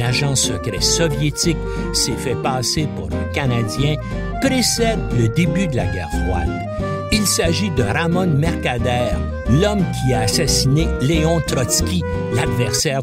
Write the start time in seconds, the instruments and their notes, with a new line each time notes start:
Already playing: accordion A#4
0.10 upright bass D2, steel-string acoustic guitar D3 A3 C4 F#4 A4
0.35 accordion C5
0.43 steel-string acoustic guitar D3 A3 C4 F#4 A4
0.47 accordion D5
0.69 accordion C5
0.76 upright bass A1, steel-string acoustic guitar D3 A3 C4 F#4 A4
0.80 accordion A4
0.96 steel-string acoustic guitar C4 F#4 A4
1.10 steel-string acoustic guitar D3 A3 C4 F#4 A4
1.14 accordion C5
1.32 accordion A#4
1.42 upright bass G1, steel-string acoustic guitar D3 F3 A#3 D4 G4
1.63 clarinet G4
1.76 steel-string acoustic guitar D3 F3 A#3 D4 G4
1.84 clarinet F4
1.97 clarinet D4
2.09 upright bass D2, steel-string acoustic guitar D3 F3 A#3 D4 G4
2.30 steel-string acoustic guitar A#3 D4 G4, clarinet G4
2.43 steel-string acoustic guitar D3 F3 A#3 D4 G4, clarinet F4
2.76 upright bass G2, steel-string acoustic guitar C3 G3 A#3 D#4 G4
3.10 upright bass F2, steel-string acoustic guitar C3 G3 A#3 D#4 G4, accordion C5
3.43 upright bass D#2, steel-string acoustic guitar C3 G3 A#3 D#4 G4, accordion D5
3.64 steel-string acoustic guitar A#3 D#4 G4, accordion D#5
3.77 upright bass A#1, steel-string acoustic guitar C3 G3 A#3 D#4 G4
4.00 accordion C5
4.10 upright bass G1, steel-string acoustic guitar D3 F3 A#3 D4 G4
4.14 accordion D5
4.33 accordion F5
4.44 upright bass F1, steel-string acoustic guitar D3 F3 A#3 D4 G4, accordion G5
4.77 upright bass G1, steel-string acoustic guitar D3 F3 A#3 D4 G4, clarinet A#4
4.96 steel-string acoustic guitar A#3 D4 G4
5.10 upright bass A#1, steel-string acoustic guitar D3 F3 A#3 D4 G4
5.44 upright bass F1, steel-string acoustic guitar F3 C4 F4 G#4, clarinet C5
5.78 upright bass G#1, steel-string acoustic guitar F3 C4 F4 G#4
5.82 accordion G#5
6.12 upright bass C2, steel-string acoustic guitar F3 C4 F4 G#4, accordion G5
6.34 steel-string acoustic guitar C4 F4 G#4
6.44 upright bass G#2, steel-string acoustic guitar F3 C4 F4 G#4, accordion F5
6.66 accordion D#5
6.78 upright bass G2, steel-string acoustic guitar D3 G3 B3 D4 G4, accordion D5
7.11 upright bass G#2, steel-string acoustic guitar D3 G3 B3 D4 G4
7.44 upright bass G2, steel-string acoustic guitar D3 G3 B3 D4 G4, accordion B4
7.66 steel-string acoustic guitar B3 D4 G4
7.77 upright bass F2, steel-string acoustic guitar D3, clarinet G4
7.81 steel-string acoustic guitar G3 B3 D4 G4
7.98 clarinet B4
8.10 upright bass G2, steel-string acoustic guitar C3 G3 A#3 D#4 G4, clarinet A#4
8.45 upright bass D#2, steel-string acoustic guitar C3 G3 A#3 D#4 G4, accordion C5
8.78 upright bass F2, steel-string acoustic guitar C3 G3 A#3 D#4 G4, accordion D5
8.98 steel-string acoustic guitar A#3 D#4 G4, accordion D#5
9.12 upright bass D#2, steel-string acoustic guitar C3 G3 A#3 D#4 G4
9.31 accordion C5
9.45 upright bass D2, steel-string acoustic guitar D3 F3 B3 D4 G4, accordion D5
9.65 accordion F5
9.78 upright bass B1, steel-string acoustic guitar D3 F3 B3 D4 G4, accordion G5
10.12 upright bass G1, steel-string acoustic guitar D3 F3 B3 D4 G4, clarinet B4
10.33 steel-string acoustic guitar B3 D4 G4, clarinet G4
10.46 upright bass B1, steel-string acoustic guitar D3 F3 B3 D4 G4, clarinet B4
10.65 clarinet G4
10.79 upright bass C2, steel-string acoustic guitar F3 A#3 D#4 F4 A#4, clarinet A#4
11.13 upright bass D2, steel-string acoustic guitar F3 A#3 D#4 F4 A#4, accordion C5
11.46 upright bass D#2, steel-string acoustic guitar F3 A#3 D#4 F4 A#4, accordion D5
11.68 steel-string acoustic guitar D#4 F4 A#4, accordion D#5
11.80 upright bass F2, steel-string acoustic guitar F3 A#3 D#4 F4 A#4, accordion C5
12.01 accordion B4
12.12 upright bass G2, steel-string acoustic guitar D3 F3 B3 D4 G4
12.32 clarinet G4
12.46 upright bass B2, steel-string acoustic guitar D3 F3 B3 D4 G4
12.65 clarinet G#4